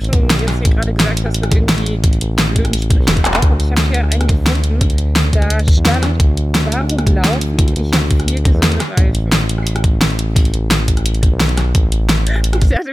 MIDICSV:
0, 0, Header, 1, 3, 480
1, 0, Start_track
1, 0, Tempo, 346821
1, 900, Time_signature, 4, 2, 24, 8
1, 17672, End_track
2, 0, Start_track
2, 0, Title_t, "Analog synth bass"
2, 0, Program_c, 0, 38
2, 0, Note_on_c, 0, 33, 82
2, 284, Note_off_c, 0, 33, 0
2, 304, Note_on_c, 0, 35, 91
2, 881, Note_off_c, 0, 35, 0
2, 899, Note_on_c, 0, 33, 96
2, 3041, Note_off_c, 0, 33, 0
2, 3057, Note_on_c, 0, 33, 83
2, 4122, Note_off_c, 0, 33, 0
2, 4143, Note_on_c, 0, 35, 89
2, 4250, Note_off_c, 0, 35, 0
2, 4258, Note_on_c, 0, 28, 97
2, 4475, Note_off_c, 0, 28, 0
2, 4498, Note_on_c, 0, 28, 93
2, 4715, Note_off_c, 0, 28, 0
2, 4739, Note_on_c, 0, 38, 102
2, 6881, Note_off_c, 0, 38, 0
2, 6897, Note_on_c, 0, 38, 82
2, 7962, Note_off_c, 0, 38, 0
2, 7983, Note_on_c, 0, 40, 90
2, 8561, Note_off_c, 0, 40, 0
2, 8577, Note_on_c, 0, 38, 98
2, 10720, Note_off_c, 0, 38, 0
2, 10740, Note_on_c, 0, 38, 84
2, 11803, Note_off_c, 0, 38, 0
2, 11823, Note_on_c, 0, 40, 89
2, 12161, Note_off_c, 0, 40, 0
2, 12421, Note_on_c, 0, 33, 101
2, 14561, Note_off_c, 0, 33, 0
2, 14580, Note_on_c, 0, 33, 78
2, 15644, Note_off_c, 0, 33, 0
2, 15666, Note_on_c, 0, 35, 96
2, 16242, Note_off_c, 0, 35, 0
2, 16261, Note_on_c, 0, 33, 93
2, 17672, Note_off_c, 0, 33, 0
2, 17672, End_track
3, 0, Start_track
3, 0, Title_t, "Drums"
3, 62, Note_on_c, 9, 42, 37
3, 178, Note_off_c, 9, 42, 0
3, 178, Note_on_c, 9, 42, 66
3, 181, Note_on_c, 9, 36, 101
3, 316, Note_off_c, 9, 42, 0
3, 319, Note_off_c, 9, 36, 0
3, 416, Note_on_c, 9, 38, 116
3, 416, Note_on_c, 9, 42, 96
3, 543, Note_off_c, 9, 42, 0
3, 543, Note_on_c, 9, 42, 36
3, 555, Note_off_c, 9, 38, 0
3, 662, Note_off_c, 9, 42, 0
3, 662, Note_on_c, 9, 37, 53
3, 662, Note_on_c, 9, 38, 36
3, 662, Note_on_c, 9, 42, 63
3, 800, Note_off_c, 9, 37, 0
3, 800, Note_off_c, 9, 38, 0
3, 800, Note_off_c, 9, 42, 0
3, 900, Note_on_c, 9, 36, 107
3, 900, Note_on_c, 9, 42, 96
3, 1038, Note_off_c, 9, 36, 0
3, 1039, Note_off_c, 9, 42, 0
3, 1142, Note_on_c, 9, 42, 66
3, 1280, Note_off_c, 9, 42, 0
3, 1379, Note_on_c, 9, 38, 112
3, 1379, Note_on_c, 9, 42, 94
3, 1518, Note_off_c, 9, 38, 0
3, 1518, Note_off_c, 9, 42, 0
3, 1620, Note_on_c, 9, 42, 69
3, 1744, Note_on_c, 9, 37, 36
3, 1758, Note_off_c, 9, 42, 0
3, 1861, Note_on_c, 9, 42, 99
3, 1883, Note_off_c, 9, 37, 0
3, 1985, Note_off_c, 9, 42, 0
3, 1985, Note_on_c, 9, 37, 55
3, 1985, Note_on_c, 9, 42, 39
3, 2097, Note_off_c, 9, 42, 0
3, 2097, Note_on_c, 9, 42, 66
3, 2099, Note_on_c, 9, 36, 103
3, 2123, Note_off_c, 9, 37, 0
3, 2236, Note_off_c, 9, 42, 0
3, 2237, Note_off_c, 9, 36, 0
3, 2337, Note_on_c, 9, 38, 120
3, 2337, Note_on_c, 9, 42, 99
3, 2462, Note_off_c, 9, 42, 0
3, 2462, Note_on_c, 9, 42, 37
3, 2475, Note_off_c, 9, 38, 0
3, 2580, Note_off_c, 9, 42, 0
3, 2580, Note_on_c, 9, 42, 71
3, 2718, Note_off_c, 9, 42, 0
3, 2819, Note_on_c, 9, 36, 108
3, 2819, Note_on_c, 9, 42, 94
3, 2946, Note_off_c, 9, 42, 0
3, 2946, Note_on_c, 9, 42, 37
3, 2957, Note_off_c, 9, 36, 0
3, 3062, Note_off_c, 9, 42, 0
3, 3062, Note_on_c, 9, 42, 69
3, 3200, Note_off_c, 9, 42, 0
3, 3300, Note_on_c, 9, 38, 113
3, 3300, Note_on_c, 9, 42, 96
3, 3438, Note_off_c, 9, 38, 0
3, 3438, Note_off_c, 9, 42, 0
3, 3539, Note_on_c, 9, 36, 60
3, 3541, Note_on_c, 9, 42, 69
3, 3665, Note_off_c, 9, 42, 0
3, 3665, Note_on_c, 9, 37, 36
3, 3665, Note_on_c, 9, 42, 40
3, 3678, Note_off_c, 9, 36, 0
3, 3783, Note_off_c, 9, 42, 0
3, 3783, Note_on_c, 9, 42, 101
3, 3804, Note_off_c, 9, 37, 0
3, 3904, Note_off_c, 9, 42, 0
3, 3904, Note_on_c, 9, 42, 40
3, 4019, Note_on_c, 9, 36, 102
3, 4021, Note_off_c, 9, 42, 0
3, 4021, Note_on_c, 9, 42, 70
3, 4158, Note_off_c, 9, 36, 0
3, 4159, Note_off_c, 9, 42, 0
3, 4258, Note_on_c, 9, 38, 112
3, 4258, Note_on_c, 9, 42, 100
3, 4383, Note_on_c, 9, 36, 61
3, 4384, Note_off_c, 9, 42, 0
3, 4384, Note_on_c, 9, 42, 39
3, 4397, Note_off_c, 9, 38, 0
3, 4500, Note_off_c, 9, 42, 0
3, 4500, Note_on_c, 9, 39, 90
3, 4500, Note_on_c, 9, 42, 68
3, 4521, Note_off_c, 9, 36, 0
3, 4620, Note_off_c, 9, 39, 0
3, 4620, Note_on_c, 9, 39, 101
3, 4639, Note_off_c, 9, 42, 0
3, 4739, Note_on_c, 9, 36, 119
3, 4739, Note_on_c, 9, 42, 95
3, 4759, Note_off_c, 9, 39, 0
3, 4877, Note_off_c, 9, 36, 0
3, 4877, Note_off_c, 9, 42, 0
3, 4979, Note_on_c, 9, 42, 63
3, 5117, Note_off_c, 9, 42, 0
3, 5220, Note_on_c, 9, 38, 117
3, 5220, Note_on_c, 9, 42, 97
3, 5358, Note_off_c, 9, 38, 0
3, 5358, Note_off_c, 9, 42, 0
3, 5458, Note_on_c, 9, 42, 66
3, 5584, Note_on_c, 9, 37, 36
3, 5597, Note_off_c, 9, 42, 0
3, 5698, Note_on_c, 9, 42, 102
3, 5722, Note_off_c, 9, 37, 0
3, 5822, Note_off_c, 9, 42, 0
3, 5822, Note_on_c, 9, 37, 61
3, 5822, Note_on_c, 9, 42, 42
3, 5938, Note_on_c, 9, 36, 103
3, 5940, Note_off_c, 9, 42, 0
3, 5940, Note_on_c, 9, 42, 71
3, 5961, Note_off_c, 9, 37, 0
3, 6077, Note_off_c, 9, 36, 0
3, 6078, Note_off_c, 9, 42, 0
3, 6178, Note_on_c, 9, 38, 123
3, 6178, Note_on_c, 9, 42, 101
3, 6302, Note_off_c, 9, 42, 0
3, 6302, Note_on_c, 9, 42, 38
3, 6316, Note_off_c, 9, 38, 0
3, 6417, Note_off_c, 9, 42, 0
3, 6417, Note_on_c, 9, 42, 70
3, 6555, Note_off_c, 9, 42, 0
3, 6658, Note_on_c, 9, 36, 120
3, 6658, Note_on_c, 9, 42, 92
3, 6780, Note_off_c, 9, 42, 0
3, 6780, Note_on_c, 9, 42, 39
3, 6796, Note_off_c, 9, 36, 0
3, 6895, Note_off_c, 9, 42, 0
3, 6895, Note_on_c, 9, 42, 66
3, 7034, Note_off_c, 9, 42, 0
3, 7138, Note_on_c, 9, 38, 118
3, 7138, Note_on_c, 9, 42, 91
3, 7276, Note_off_c, 9, 38, 0
3, 7276, Note_off_c, 9, 42, 0
3, 7378, Note_on_c, 9, 36, 68
3, 7378, Note_on_c, 9, 42, 69
3, 7503, Note_off_c, 9, 42, 0
3, 7503, Note_on_c, 9, 37, 38
3, 7503, Note_on_c, 9, 42, 38
3, 7516, Note_off_c, 9, 36, 0
3, 7617, Note_off_c, 9, 42, 0
3, 7617, Note_on_c, 9, 42, 99
3, 7641, Note_off_c, 9, 37, 0
3, 7742, Note_off_c, 9, 42, 0
3, 7742, Note_on_c, 9, 42, 37
3, 7858, Note_on_c, 9, 36, 113
3, 7860, Note_off_c, 9, 42, 0
3, 7860, Note_on_c, 9, 42, 67
3, 7996, Note_off_c, 9, 36, 0
3, 7999, Note_off_c, 9, 42, 0
3, 8101, Note_on_c, 9, 38, 127
3, 8101, Note_on_c, 9, 42, 94
3, 8226, Note_off_c, 9, 42, 0
3, 8226, Note_on_c, 9, 42, 36
3, 8240, Note_off_c, 9, 38, 0
3, 8341, Note_off_c, 9, 42, 0
3, 8341, Note_on_c, 9, 37, 59
3, 8341, Note_on_c, 9, 38, 37
3, 8341, Note_on_c, 9, 42, 66
3, 8480, Note_off_c, 9, 37, 0
3, 8480, Note_off_c, 9, 38, 0
3, 8480, Note_off_c, 9, 42, 0
3, 8578, Note_on_c, 9, 36, 118
3, 8579, Note_on_c, 9, 42, 87
3, 8716, Note_off_c, 9, 36, 0
3, 8718, Note_off_c, 9, 42, 0
3, 8821, Note_on_c, 9, 42, 63
3, 8960, Note_off_c, 9, 42, 0
3, 9061, Note_on_c, 9, 38, 123
3, 9061, Note_on_c, 9, 42, 85
3, 9200, Note_off_c, 9, 38, 0
3, 9200, Note_off_c, 9, 42, 0
3, 9301, Note_on_c, 9, 42, 64
3, 9426, Note_on_c, 9, 37, 37
3, 9439, Note_off_c, 9, 42, 0
3, 9542, Note_on_c, 9, 42, 93
3, 9564, Note_off_c, 9, 37, 0
3, 9668, Note_off_c, 9, 42, 0
3, 9668, Note_on_c, 9, 37, 59
3, 9668, Note_on_c, 9, 42, 38
3, 9779, Note_on_c, 9, 36, 112
3, 9783, Note_off_c, 9, 42, 0
3, 9783, Note_on_c, 9, 42, 63
3, 9806, Note_off_c, 9, 37, 0
3, 9917, Note_off_c, 9, 36, 0
3, 9921, Note_off_c, 9, 42, 0
3, 10025, Note_on_c, 9, 38, 127
3, 10025, Note_on_c, 9, 42, 95
3, 10147, Note_off_c, 9, 42, 0
3, 10147, Note_on_c, 9, 42, 35
3, 10163, Note_off_c, 9, 38, 0
3, 10261, Note_off_c, 9, 42, 0
3, 10261, Note_on_c, 9, 42, 66
3, 10400, Note_off_c, 9, 42, 0
3, 10500, Note_on_c, 9, 36, 120
3, 10501, Note_on_c, 9, 42, 87
3, 10626, Note_off_c, 9, 42, 0
3, 10626, Note_on_c, 9, 42, 37
3, 10638, Note_off_c, 9, 36, 0
3, 10740, Note_off_c, 9, 42, 0
3, 10740, Note_on_c, 9, 42, 60
3, 10879, Note_off_c, 9, 42, 0
3, 10979, Note_on_c, 9, 38, 122
3, 10979, Note_on_c, 9, 42, 89
3, 11117, Note_off_c, 9, 38, 0
3, 11117, Note_off_c, 9, 42, 0
3, 11218, Note_on_c, 9, 42, 63
3, 11220, Note_on_c, 9, 36, 67
3, 11344, Note_off_c, 9, 42, 0
3, 11344, Note_on_c, 9, 37, 34
3, 11344, Note_on_c, 9, 42, 35
3, 11358, Note_off_c, 9, 36, 0
3, 11460, Note_off_c, 9, 42, 0
3, 11460, Note_on_c, 9, 42, 89
3, 11482, Note_off_c, 9, 37, 0
3, 11585, Note_off_c, 9, 42, 0
3, 11585, Note_on_c, 9, 42, 37
3, 11699, Note_on_c, 9, 36, 112
3, 11700, Note_off_c, 9, 42, 0
3, 11700, Note_on_c, 9, 42, 63
3, 11838, Note_off_c, 9, 36, 0
3, 11838, Note_off_c, 9, 42, 0
3, 11941, Note_on_c, 9, 38, 125
3, 11941, Note_on_c, 9, 42, 88
3, 12065, Note_off_c, 9, 42, 0
3, 12065, Note_on_c, 9, 42, 36
3, 12080, Note_off_c, 9, 38, 0
3, 12182, Note_off_c, 9, 42, 0
3, 12182, Note_on_c, 9, 37, 55
3, 12182, Note_on_c, 9, 38, 38
3, 12182, Note_on_c, 9, 42, 64
3, 12321, Note_off_c, 9, 37, 0
3, 12321, Note_off_c, 9, 38, 0
3, 12321, Note_off_c, 9, 42, 0
3, 12419, Note_on_c, 9, 36, 116
3, 12421, Note_on_c, 9, 42, 86
3, 12557, Note_off_c, 9, 36, 0
3, 12560, Note_off_c, 9, 42, 0
3, 12660, Note_on_c, 9, 42, 61
3, 12798, Note_off_c, 9, 42, 0
3, 12901, Note_on_c, 9, 38, 119
3, 12901, Note_on_c, 9, 42, 87
3, 13039, Note_off_c, 9, 38, 0
3, 13039, Note_off_c, 9, 42, 0
3, 13140, Note_on_c, 9, 42, 66
3, 13262, Note_on_c, 9, 37, 36
3, 13278, Note_off_c, 9, 42, 0
3, 13378, Note_on_c, 9, 42, 92
3, 13401, Note_off_c, 9, 37, 0
3, 13504, Note_off_c, 9, 42, 0
3, 13504, Note_on_c, 9, 37, 56
3, 13504, Note_on_c, 9, 42, 35
3, 13618, Note_on_c, 9, 36, 103
3, 13620, Note_off_c, 9, 42, 0
3, 13620, Note_on_c, 9, 42, 63
3, 13642, Note_off_c, 9, 37, 0
3, 13757, Note_off_c, 9, 36, 0
3, 13758, Note_off_c, 9, 42, 0
3, 13859, Note_on_c, 9, 38, 124
3, 13859, Note_on_c, 9, 42, 91
3, 13985, Note_off_c, 9, 42, 0
3, 13985, Note_on_c, 9, 42, 34
3, 13997, Note_off_c, 9, 38, 0
3, 14102, Note_off_c, 9, 42, 0
3, 14102, Note_on_c, 9, 42, 64
3, 14240, Note_off_c, 9, 42, 0
3, 14338, Note_on_c, 9, 36, 110
3, 14343, Note_on_c, 9, 42, 96
3, 14467, Note_off_c, 9, 42, 0
3, 14467, Note_on_c, 9, 42, 38
3, 14476, Note_off_c, 9, 36, 0
3, 14583, Note_off_c, 9, 42, 0
3, 14583, Note_on_c, 9, 42, 66
3, 14721, Note_off_c, 9, 42, 0
3, 14819, Note_on_c, 9, 38, 115
3, 14819, Note_on_c, 9, 42, 91
3, 14958, Note_off_c, 9, 38, 0
3, 14958, Note_off_c, 9, 42, 0
3, 15058, Note_on_c, 9, 36, 64
3, 15058, Note_on_c, 9, 42, 63
3, 15184, Note_off_c, 9, 42, 0
3, 15184, Note_on_c, 9, 37, 35
3, 15184, Note_on_c, 9, 42, 37
3, 15197, Note_off_c, 9, 36, 0
3, 15302, Note_off_c, 9, 42, 0
3, 15302, Note_on_c, 9, 42, 92
3, 15322, Note_off_c, 9, 37, 0
3, 15425, Note_off_c, 9, 42, 0
3, 15425, Note_on_c, 9, 42, 38
3, 15539, Note_on_c, 9, 36, 100
3, 15541, Note_off_c, 9, 42, 0
3, 15541, Note_on_c, 9, 42, 65
3, 15678, Note_off_c, 9, 36, 0
3, 15679, Note_off_c, 9, 42, 0
3, 15780, Note_on_c, 9, 38, 123
3, 15780, Note_on_c, 9, 42, 93
3, 15903, Note_off_c, 9, 42, 0
3, 15903, Note_on_c, 9, 42, 37
3, 15918, Note_off_c, 9, 38, 0
3, 16020, Note_off_c, 9, 42, 0
3, 16020, Note_on_c, 9, 37, 54
3, 16020, Note_on_c, 9, 38, 36
3, 16020, Note_on_c, 9, 42, 65
3, 16158, Note_off_c, 9, 37, 0
3, 16158, Note_off_c, 9, 38, 0
3, 16158, Note_off_c, 9, 42, 0
3, 16259, Note_on_c, 9, 42, 95
3, 16260, Note_on_c, 9, 36, 110
3, 16397, Note_off_c, 9, 42, 0
3, 16399, Note_off_c, 9, 36, 0
3, 16497, Note_on_c, 9, 42, 65
3, 16636, Note_off_c, 9, 42, 0
3, 16736, Note_on_c, 9, 38, 112
3, 16736, Note_on_c, 9, 42, 95
3, 16875, Note_off_c, 9, 38, 0
3, 16875, Note_off_c, 9, 42, 0
3, 16977, Note_on_c, 9, 42, 68
3, 17101, Note_on_c, 9, 37, 36
3, 17115, Note_off_c, 9, 42, 0
3, 17217, Note_on_c, 9, 42, 97
3, 17239, Note_off_c, 9, 37, 0
3, 17343, Note_off_c, 9, 42, 0
3, 17343, Note_on_c, 9, 37, 58
3, 17343, Note_on_c, 9, 42, 41
3, 17459, Note_off_c, 9, 42, 0
3, 17459, Note_on_c, 9, 42, 66
3, 17462, Note_on_c, 9, 36, 97
3, 17481, Note_off_c, 9, 37, 0
3, 17598, Note_off_c, 9, 42, 0
3, 17600, Note_off_c, 9, 36, 0
3, 17672, End_track
0, 0, End_of_file